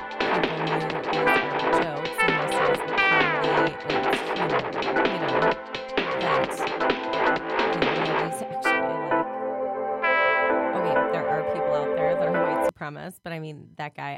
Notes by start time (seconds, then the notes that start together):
Already playing: C3 A3 D4 G5
0.11 closed hi-hat, shaker
0.20 A1, snare, open hi-hat
0.34 closed hi-hat, shaker
0.43 A1, kick, snare, closed hi-hat, shaker
0.57 closed hi-hat, shaker
0.67 open hi-hat
0.80 closed hi-hat, shaker
0.90 A1 B4, kick, closed hi-hat, shaker
1.03 A1, closed hi-hat, shaker
1.13 G1, open hi-hat
1.27 C4 E4 G4 A4 B4, shaker
1.36 kick, snare, closed hi-hat, shaker
1.50 A1, shaker
1.59 open hi-hat
1.73 C4 E4 A4 B4, closed hi-hat, shaker
1.82 kick, closed hi-hat, shaker
1.96 shaker
2.05 kick, open hi-hat
2.19 A4, shaker
2.28 C2 A4, kick, snare, closed hi-hat, shaker
2.42 closed hi-hat, shaker
2.52 open hi-hat
2.65 closed hi-hat, shaker
2.75 A1, kick, closed hi-hat, shaker
2.88 A1, closed hi-hat, shaker
2.98 A1 G4, kick, open hi-hat
3.11 C4 E4 A4 B4, shaker
3.20 kick, snare, closed hi-hat, shaker
3.35 shaker
3.44 A1, open hi-hat
3.57 C4 E4 A4 B4, closed hi-hat, shaker
3.67 kick, closed hi-hat, shaker
3.80 closed hi-hat, shaker
3.90 G1, snare, open hi-hat
4.03 closed hi-hat, shaker
4.13 A1, kick, snare, closed hi-hat, shaker
4.27 closed hi-hat, shaker
4.36 open hi-hat
4.50 B1, closed hi-hat, shaker
4.59 A1 C4, kick, closed hi-hat, shaker
4.73 A1, closed hi-hat, shaker
4.82 G1, open hi-hat
4.96 C4 E4 A4 B4, shaker
5.05 kick, snare, closed hi-hat, shaker
5.19 A1, shaker
5.28 open hi-hat
5.42 C4 E4 A4 B4, closed hi-hat, shaker
5.51 kick, closed hi-hat, shaker
5.66 shaker
5.75 kick, open hi-hat
5.89 shaker
5.97 C2, kick, snare, closed hi-hat, shaker
6.11 closed hi-hat, shaker
6.21 open hi-hat
6.34 closed hi-hat, shaker
6.44 A1, kick, closed hi-hat, shaker
6.57 A1, closed hi-hat, shaker
6.67 A1, kick, open hi-hat
6.80 C4 E4 A4 B4, closed hi-hat, shaker
6.90 kick, snare, closed hi-hat, shaker
7.03 closed hi-hat, shaker
7.13 A1, open hi-hat
7.26 C4 E4 A4 B4, closed hi-hat, shaker
7.36 A1, kick, closed hi-hat, shaker
7.50 closed hi-hat, shaker
7.59 snare, open hi-hat
7.73 closed hi-hat, shaker
7.82 A1, snare, closed hi-hat, shaker
7.96 G1, closed hi-hat, shaker
8.05 A1, open hi-hat
8.19 closed hi-hat, shaker
8.28 C3 A3 C4 A4
8.51 G5
8.55 D5
8.65 C4 E4 G4 A4 B4
9.11 C4 E4 A4 B4
9.38 C5
10.04 E4
10.50 C4 E4 A4 B4
10.96 C4 E4 A4 B4
11.98 C4
12.34 C4 E4 A4 B4